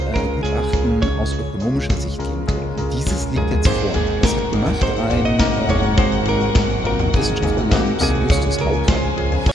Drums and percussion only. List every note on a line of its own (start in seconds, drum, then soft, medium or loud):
0.00 closed hi-hat soft
0.15 kick medium
0.15 closed hi-hat medium
0.45 closed hi-hat medium
0.73 kick medium
0.73 closed hi-hat medium
1.03 kick medium
1.03 closed hi-hat medium
1.32 closed hi-hat medium
1.60 closed hi-hat medium
1.90 kick medium
1.90 closed hi-hat medium
2.20 closed hi-hat medium
2.48 kick medium
2.48 closed hi-hat medium
2.78 closed hi-hat medium
3.07 kick medium
3.07 snare soft
3.21 high tom soft
3.36 mid tom medium
3.51 floor tom medium
3.64 kick loud
3.64 crash medium
3.64 shaker medium
3.79 shaker medium
3.93 floor tom medium
3.93 ride medium
3.93 shaker medium
4.07 shaker soft
4.23 kick loud
4.23 snare loud
4.23 ride medium
4.23 shaker medium
4.37 shaker soft
4.53 ride medium
4.67 floor tom medium
4.67 shaker medium
4.81 kick medium
4.81 ride medium
4.81 shaker medium
4.96 shaker soft
5.10 floor tom medium
5.10 ride medium
5.10 shaker soft
5.25 shaker soft
5.39 kick loud
5.39 snare loud
5.39 ride medium
5.39 shaker medium
5.53 shaker medium
5.68 floor tom medium
5.68 ride medium
5.68 shaker medium
5.82 shaker soft
5.97 kick loud
5.97 ride medium
5.97 shaker medium
6.12 shaker medium
6.25 ride medium
6.25 shaker soft
6.41 shaker soft
6.55 kick loud
6.55 snare loud
6.55 ride medium
6.55 shaker medium
6.70 shaker soft
6.85 ride medium
6.99 floor tom medium
6.99 shaker soft
7.13 kick medium
7.13 ride medium
7.13 shaker medium
7.28 shaker medium
7.42 floor tom medium
7.42 ride medium
7.42 shaker soft
7.57 shaker medium
7.71 kick loud
7.71 snare loud
7.71 ride medium
7.71 shaker medium
7.86 shaker medium
8.01 floor tom medium
8.01 ride medium
8.01 shaker medium
8.15 shaker soft
8.28 kick loud
8.28 ride medium
8.28 shaker medium
8.44 shaker medium
8.58 ride medium
8.58 shaker medium
8.73 shaker soft
8.88 kick loud
8.88 snare loud
8.88 ride medium
8.88 shaker medium
9.03 shaker soft
9.18 ride medium
9.32 floor tom medium
9.32 shaker medium
9.46 kick loud
9.46 ride medium
9.46 shaker medium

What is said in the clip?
äh, Gutachten aus ökonomischer Sicht geben soll. Und dieses liegt jetzt vor. Das hat gemacht ein ähm, Wissenschaftler namens Justus Haukapp,